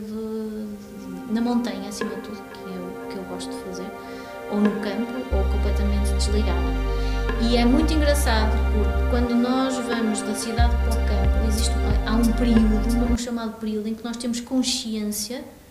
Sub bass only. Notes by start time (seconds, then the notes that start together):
5.31 C2
6.30 C2
6.63 G1
7.81 A#1
7.95 C2
8.94 C2
10.58 C2
11.58 C2
11.91 G1
13.08 A#1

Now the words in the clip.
de, na montanha, acima de tudo, que é o que eu gosto de fazer, ou no campo, ou completamente desligada. E é muito engraçado porque quando nós vamos da cidade para o campo, existe, há um período, um chamado período, em que nós temos consciência